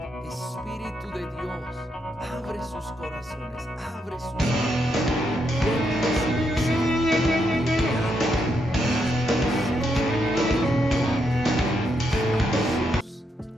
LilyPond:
<<
  \new Staff \with { instrumentName = "Cello" } { \time 4/4 \key b \mixolydian \tempo 4 = 110 r1 | r1 | gis8 b4. cis'8 dis'4. | e'2 e'8 a4 r16. fis32 |
gis8 b4. cis'8 dis'8 e'8 cis'8~ | cis'8 b4 r2 r8 | }
  \new Staff \with { instrumentName = "Clean electric guitar" } { \time 4/4 \key b \mixolydian b,8 fis8 b8 fis'8 dis'8 fis'8 dis'8 fis8 | b,8 fis8 b8 fis'8 dis'8 fis'8 dis'8 fis8 | r1 | r1 |
r1 | r1 | }
  \new Staff \with { instrumentName = "Distorted electric guitar" } { \clef bass \time 4/4 \key b \mixolydian r1 | r1 | <e, b,>16 <e, b,>16 <e, b,>8 <e, b,>16 <g, d g>8 <e, b,>8 <a, e a>4 <b, fis>16 <e, b,>8 | <e, b,>16 <e, b,>16 <e, b,>8 <e, b,>16 <g, d g>8 <e, b,>8 <a, e a>4 <b, fis>16 <e, b,>8 |
<e, b,>16 <e, b,>16 <e, b,>8 <e, b,>16 <g, d g>8 <e, b,>8 <a, e a>4 <b, fis>16 <e, b,>8 | <e, b,>16 <e, b,>16 <e, b,>8 <e, b,>16 <g, d g>8 <e, b,>8 <a, e a>8 <g, d g>8 <e, b, e>8 <b, fis>16 | }
  \new Staff \with { instrumentName = "Overdriven electric guitar" } { \clef bass \time 4/4 \key b \mixolydian r1 | r1 | <e, b,>16 <e, b,>16 <e, b,>8 <e, b,>16 <g, d g>8 <e, b,>8 <a, e a>4 <b, fis>16 <e, b,>8 | <e, b,>16 <e, b,>16 <e, b,>8 <e, b,>16 <g, d g>8 <e, b,>8 <a, e a>4 <b, fis>16 <e, b,>8 |
<e, b,>16 <e, b,>16 <e, b,>8 <e, b,>16 <g, d g>8 <e, b,>8 <a, e a>4 <b, fis>16 <e, b,>8 | <e, b,>16 <e, b,>16 <e, b,>8 <e, b,>16 <g, d g>8 <e, b,>8 <a, e a>8 <g, d g>8 <e, b, e>8 <b, fis>16 | }
  \new Staff \with { instrumentName = "Fingered electric bass" } { \clef bass \time 4/4 \key b \mixolydian b,,8 b,8 b,,8 b,,8 b,,8 b,,8 b,,8 a,,8 | b,,8 b,,8 b,,8 b,,8 b,,8 b,,8 fis,8 b,,8 | e,,16 e,,16 e,,8 e,,16 g,,8 e,,8 a,,4 b,,16 e,,8 | e,,16 e,,16 e,,8 e,,16 g,,8 e,,8 a,,4 b,,16 e,,8 |
e,,16 e,,16 e,,8 e,,16 g,,8 e,,8 a,,4 b,,16 e,,8 | e,,16 e,,16 e,,8 e,,16 g,,8 e,,8 a,,8 g,,8 e,,8 b,,16 | }
  \new DrumStaff \with { instrumentName = "Drums" } \drummode { \time 4/4 r4 r4 r4 r4 | r4 r4 r4 r4 | <cymc bd>4 <rb sn>16 bd8. rb16 bd8 sn16 <rb sn>16 bd8. | <bd rb>4 <rb sn>16 bd8. rb16 bd8 sn16 <rb sn>16 bd8. |
<cymc bd>4 <rb sn>16 bd8. rb16 bd8. <rb sn>16 bd8. | <bd rb>4 <rb sn>16 bd8. rb16 bd8 <bd sn>16 <rb sn>8. bd16 | }
>>